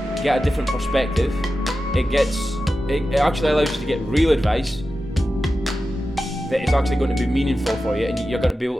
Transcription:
Already playing: 808-style bass F#1, ambient pad E3 A3 C#4 E4 G#4, tine electric piano F#3 A3 C#4 E4 F#4 G#4, clean electric guitar E5, downlifter
0.17 closed hi-hat
0.44 808-style bass F#1, kick
0.67 ambient pad B3, clean electric guitar C#5, closed hi-hat
1.16 808-style bass F#1, tine electric piano F#3 A3 C#4 E4 G#4, kick, closed hi-hat
1.44 cross-stick
1.67 clean electric guitar C#5, clap, closed hi-hat
1.94 808-style bass F#1, kick
2.17 open hi-hat
2.66 808-style bass F#1, tine electric piano A#2 F#3 C#4 E4 G4, ambient pad A#2 G4, clean electric guitar B4, kick, closed hi-hat
3.17 closed hi-hat
3.43 tine electric piano F#3 A3 C#4 E4 G4, clean electric guitar A#4
3.50 tine electric piano A#3
3.67 clap, closed hi-hat
4.17 808-style bass F#1, kick, closed hi-hat
4.44 kick
4.67 closed hi-hat
5.16 808-style bass F#1, tine electric piano F#3 G3 C#4 E4 G4, kick, closed hi-hat
5.24 tine electric piano A#3
5.44 kick, cross-stick
5.67 clap, closed hi-hat
5.94 808-style bass A#1
6.17 clean electric guitar G5, open hi-hat
6.66 808-style bass B1, ambient pad D3 A3 B3, tine electric piano F#3 B3 C#4 D4 A4, clean electric guitar F#5, kick, closed hi-hat
7.17 closed hi-hat
7.43 tine electric piano F#3 B3 C#4 D4 E4
7.67 clean electric guitar E5, clap, closed hi-hat
8.17 closed hi-hat
8.44 808-style bass B1, kick

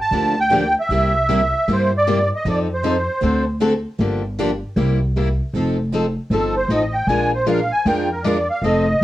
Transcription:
0.01 accordion A5
0.11 upright bass D2, steel-string acoustic guitar D3 F3 A#3 D4 G4
0.40 accordion G5
0.52 steel-string acoustic guitar D3 F3 A#3 D4 G4
0.80 accordion E5
0.89 upright bass C2, steel-string acoustic guitar C3 G3 A#3 E4 G4
1.29 steel-string acoustic guitar C3 G3 A#3 E4 G4
1.68 upright bass G2, steel-string acoustic guitar C3 G3 A#3 E4 G4
1.73 accordion C5
1.97 accordion D5
2.07 steel-string acoustic guitar C3 G3 A#3 E4 G4
2.36 accordion D#5
2.45 upright bass F2, steel-string acoustic guitar F3 C4 D#4 A4
2.49 accordion D5
2.74 accordion C5
2.84 steel-string acoustic guitar F3 C4 D#4 A4
3.22 upright bass D2, steel-string acoustic guitar D3 A3 C4 F#4 A4
3.60 steel-string acoustic guitar D3 A3 C4 F#4 A4
3.99 upright bass G1, steel-string acoustic guitar D3 F3 A#3 D4 G4
4.39 steel-string acoustic guitar D3 F3 A#3 D4 G4
4.76 upright bass C2, steel-string acoustic guitar C3 G3 A#3 E4 G4
5.16 steel-string acoustic guitar C3 G3 A#3 E4 G4
5.53 upright bass F1, steel-string acoustic guitar F3 C4 D#4 A4
5.94 steel-string acoustic guitar F3 C4 D#4 A4
6.30 upright bass G1, steel-string acoustic guitar F3 C4 D#4 A4, accordion A4
6.57 accordion C5
6.68 upright bass A1, steel-string acoustic guitar F3 C4 D#4 A4, accordion D#5
6.93 accordion G5
7.07 upright bass A#1, steel-string acoustic guitar F3 G#3 D4 F4 A#4, accordion G#5
7.35 accordion C5
7.46 steel-string acoustic guitar F3 G#3 D4 F4 A#4, accordion F5
7.72 accordion G#5
7.85 upright bass F2, steel-string acoustic guitar F3 G#3 D4 F4 A#4, accordion G5
8.12 accordion A#4
8.24 steel-string acoustic guitar F3 G#3 D4 F4 A#4, accordion D5
8.50 accordion F5
8.62 upright bass F1, steel-string acoustic guitar F3 C4 D#4 A4, accordion D#5

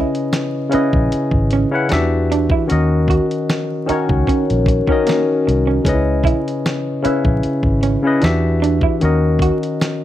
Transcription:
Already playing: tine electric piano C#3 C#4 E4 B4 D#5
0.15 closed hi-hat
0.33 snare, closed hi-hat
0.70 tine electric piano C#3 C#4 E4 B4, clean electric guitar C#4, closed hi-hat
0.74 tine electric piano D#5, muted fingered electric bass stroke
0.93 fingered electric bass A#1, kick
1.12 closed hi-hat
1.31 fingered electric bass G#1, kick
1.50 clean electric guitar C#4, closed hi-hat
1.71 tine electric piano C#3 C#4 E4 B4 F#5
1.89 fingered electric bass E2, tine electric piano E3 D4 F#4 G4, muted clean electric guitar stroke, snare, closed hi-hat
1.93 tine electric piano E5
2.32 clean electric guitar D4, closed hi-hat
2.50 clean electric guitar E4, kick
2.67 tine electric piano D#3 C#4 F#4 A#4, closed hi-hat
2.71 fingered electric bass D#2, tine electric piano D#5
3.08 clean electric guitar F#4, kick, closed hi-hat
3.31 closed hi-hat
3.50 snare, closed hi-hat
3.86 tine electric piano D#3 C#4 F#4 A#4, clean electric guitar D#4, muted fingered electric bass stroke, closed hi-hat
3.92 tine electric piano C#5
4.09 fingered electric bass C#2, kick
4.27 clean electric guitar C#4, kick, closed hi-hat
4.50 fingered electric bass A#1, closed hi-hat
4.66 muted clean electric guitar stroke, kick, closed hi-hat
4.87 tine electric piano D#3 C#4 F#4 A#4, clean electric guitar C#4, kick
4.92 tine electric piano D#5
5.07 clean electric guitar A#3, snare, closed hi-hat
5.47 fingered electric bass C2, muted clean electric guitar stroke, closed hi-hat
5.67 clean electric guitar C#4
5.84 fingered electric bass C#2, tine electric piano C#3 C#4 D#4 B4, kick, closed hi-hat
5.89 tine electric piano D#5
5.93 tine electric piano E4
6.24 clean electric guitar E4, kick, closed hi-hat
6.48 closed hi-hat
6.66 snare, closed hi-hat
7.02 tine electric piano C#3 C#4 E4 B4, clean electric guitar C#4, muted fingered electric bass stroke, closed hi-hat
7.07 tine electric piano E5
7.25 fingered electric bass A#1, kick
7.43 muted fingered electric bass stroke, closed hi-hat
7.63 fingered electric bass G#1, kick
7.83 clean electric guitar C#4, closed hi-hat
8.03 tine electric piano C#3 C#4 E4 B4
8.07 tine electric piano D#5
8.20 fingered electric bass E2, tine electric piano E3 D4 F#4 G4, muted clean electric guitar stroke, snare, closed hi-hat
8.24 tine electric piano E5
8.62 clean electric guitar D4, closed hi-hat
8.81 clean electric guitar E4, kick
9.00 fingered electric bass D#2, tine electric piano D#3 C#4 F#4 A#4, closed hi-hat
9.05 tine electric piano D#5
9.39 clean electric guitar F#4, kick, closed hi-hat
9.63 closed hi-hat
9.81 snare, closed hi-hat

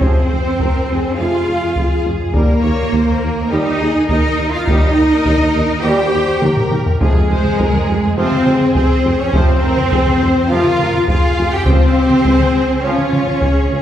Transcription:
0.00 tuba F1, double bass section F2, trombone section C3 F3, cello section C4, french horn section C4, viola section C4, violin section G#4 C5, taiko
0.16 double bass section F2
0.31 tuba F1, double bass section F2, violin section C5
0.45 double bass section F2
0.59 tuba F1, double bass section F2, violin section A#4, taiko
0.74 double bass section F2
0.89 tuba F1, double bass section F2, violin section G#4
1.04 double bass section F2
1.18 tuba F1, double bass section F2, trombone section C3 F3, french horn section F4, cello section F4, viola section F4, violin section F5
1.47 tuba F1, double bass section F2
1.62 double bass section F2
1.76 tuba F1, double bass section F2, violin section G#4, taiko
2.05 tuba F1, double bass section F2
2.20 double bass section F2
2.33 tuba D#2, double bass section D#2, trombone section A#2 G3, viola section A#3, cello section A#3, french horn section A#3, violin section A#4, taiko
2.51 double bass section D#2
2.63 tuba D#2, double bass section D#2, violin section C#5
2.80 double bass section D#2
2.92 tuba D#2, double bass section D#2, violin section C5, taiko
3.09 double bass section D#2
3.23 tuba D#2, double bass section D#2, violin section A#4
3.38 double bass section D#2
3.50 double bass section D#2, tuba D#2, trombone section A#2 G3, cello section D#4, viola section D#4, french horn section D#4, violin section G4 D#5
3.80 double bass section D#2, tuba D#2, violin section G#4
3.95 double bass section D#2
4.09 tuba D#2, double bass section D#2, cello section D#4, viola section D#4, french horn section D#4, violin section A#4 D#5, taiko
4.38 double bass section D#2, tuba D#2
4.53 double bass section D#2, viola section F4, cello section F4, french horn section F4, violin section F5
4.67 double bass section D#2, tuba D#2, trombone section A#2 G3, cello section D#4, viola section D#4, french horn section D#4, violin section G4 D#5, taiko
4.83 double bass section D#2
4.97 double bass section D#2, tuba D#2, violin section A#4
5.12 double bass section D#2
5.26 tuba D#2, double bass section D#2, taiko
5.42 double bass section D#2
5.55 tuba D#2, double bass section D#2
5.70 double bass section D#2
5.83 tuba D#2, double bass section D#2, trombone section A#2 G3, viola section G4, cello section G4, french horn section G4, violin section C5 G5
6.13 tuba D#2, double bass section D#2
6.28 double bass section D#2
6.42 tuba D#2, double bass section D#2, violin section A#4, taiko mid
6.57 taiko low-mid
6.72 double bass section D#2, tuba D#2, taiko mid
6.86 double bass section D#2, taiko low
7.00 tuba F1, double bass section F2, trombone section C3 F3, cello section G#3, viola section G#3, french horn section G#3, violin section G#4, taiko
7.15 double bass section F2
7.29 tuba F1, double bass section F2, violin section C5
7.44 double bass section F2, taiko mid
7.59 tuba F1, double bass section F2, violin section A#4, taiko
7.74 double bass section F2, taiko mid
7.88 tuba F1, double bass section F2, violin section G#4
8.04 double bass section F2
8.16 tuba F1, double bass section F2, trombone section C3 F3, viola section C4, cello section C4, french horn section C4, violin section F4 C5
8.32 taiko mid
8.46 tuba F1, double bass section F2, violin section G#4, taiko mid
8.61 double bass section F2, taiko mid
8.75 tuba F1, double bass section F2, viola section C4, cello section C4, french horn section C4, violin section C5, taiko
9.04 tuba F1, double bass section F2
9.19 double bass section F2, cello section C#4, viola section C#4, french horn section C#4, violin section C#5
9.32 tuba F1, double bass section F2, trombone section C3 F3, cello section C4, viola section C4, french horn section C4, violin section C5, taiko
9.49 double bass section F2
9.62 tuba F1, double bass section F2, violin section A#4
9.77 double bass section F2, taiko mid
9.91 tuba F1, double bass section F2, violin section G#4, taiko
10.06 double bass section F2, taiko mid
10.20 tuba F1, double bass section F2, violin section C5
10.35 double bass section F2
10.48 tuba F1, double bass section F2, trombone section C3 F3, french horn section F4, cello section F4, viola section F4, violin section A#4 F5
10.64 taiko mid
10.78 tuba F1, double bass section F2, taiko mid
10.93 double bass section F2, taiko mid
11.08 tuba F1, double bass section F2, viola section F4, cello section F4, french horn section F4, violin section G#4 F5, taiko
11.37 tuba F1, double bass section F2
11.52 double bass section F2, cello section G4, viola section G4, french horn section G4, violin section G5
11.65 double bass section C#2, tuba C#2, trombone section C#3 F3, cello section C4, viola section C4, french horn section C4, violin section F4 C5, taiko
11.80 double bass section C#2
11.95 double bass section C#2, tuba C#2, violin section G4
12.10 double bass section C#2, taiko mid
12.24 double bass section C#2, tuba C#2, violin section G#4, taiko
12.39 double bass section C#2, taiko mid
12.54 double bass section C#2, tuba C#2
12.68 double bass section C#2
12.83 double bass section C#2, tuba C#2, trombone section C#3 F3, cello section C#4, viola section C#4, french horn section C#4, violin section F4 C#5
12.98 taiko mid
13.11 double bass section C#2, tuba C#2, taiko mid
13.26 double bass section C#2, taiko mid
13.41 double bass section C#2, tuba C#2, violin section G#4, taiko
13.70 double bass section C#2, tuba C#2, violin section G#4

